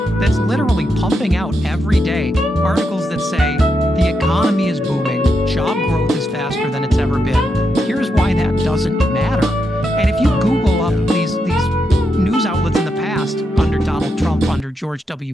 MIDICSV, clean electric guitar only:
0, 0, Header, 1, 2, 480
1, 0, Start_track
1, 0, Tempo, 831025
1, 1118, Time_signature, 4, 2, 24, 8
1, 8434, End_track
2, 0, Start_track
2, 0, Title_t, "Clean electric guitar"
2, 0, Program_c, 0, 27
2, 0, Note_on_c, 0, 71, 77
2, 621, Note_off_c, 0, 71, 0
2, 1369, Note_on_c, 0, 74, 107
2, 1960, Note_off_c, 0, 74, 0
2, 1962, Note_on_c, 0, 78, 103
2, 2080, Note_off_c, 0, 78, 0
2, 2082, Note_on_c, 0, 76, 99
2, 2437, Note_off_c, 0, 76, 0
2, 2439, Note_on_c, 0, 74, 105
2, 2780, Note_off_c, 0, 74, 0
2, 2780, Note_on_c, 0, 73, 105
2, 2917, Note_off_c, 0, 73, 0
2, 2920, Note_on_c, 0, 73, 98
2, 3277, Note_on_c, 0, 71, 108
2, 3290, Note_off_c, 0, 73, 0
2, 3755, Note_off_c, 0, 71, 0
2, 3757, Note_on_c, 0, 69, 88
2, 4245, Note_on_c, 0, 73, 97
2, 4252, Note_off_c, 0, 69, 0
2, 4722, Note_on_c, 0, 69, 98
2, 4736, Note_off_c, 0, 73, 0
2, 5201, Note_on_c, 0, 73, 97
2, 5215, Note_off_c, 0, 69, 0
2, 5444, Note_off_c, 0, 73, 0
2, 5446, Note_on_c, 0, 74, 94
2, 5682, Note_off_c, 0, 74, 0
2, 5684, Note_on_c, 0, 76, 91
2, 5924, Note_off_c, 0, 76, 0
2, 5926, Note_on_c, 0, 73, 96
2, 6046, Note_on_c, 0, 69, 91
2, 6047, Note_off_c, 0, 73, 0
2, 6157, Note_off_c, 0, 69, 0
2, 6163, Note_on_c, 0, 69, 81
2, 6228, Note_off_c, 0, 69, 0
2, 6400, Note_on_c, 0, 73, 85
2, 6638, Note_off_c, 0, 73, 0
2, 6640, Note_on_c, 0, 71, 93
2, 6969, Note_off_c, 0, 71, 0
2, 6969, Note_on_c, 0, 69, 93
2, 7098, Note_off_c, 0, 69, 0
2, 7124, Note_on_c, 0, 69, 80
2, 7365, Note_on_c, 0, 67, 73
2, 7370, Note_off_c, 0, 69, 0
2, 8302, Note_off_c, 0, 67, 0
2, 8434, End_track
0, 0, End_of_file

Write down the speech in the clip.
that's literally pumping out every day articles that say the economy is booming, job growth is faster than it's ever been. Here's why that doesn't matter. And if you Google up yeah. these these news outlets in the past under Donald Trump, under George W.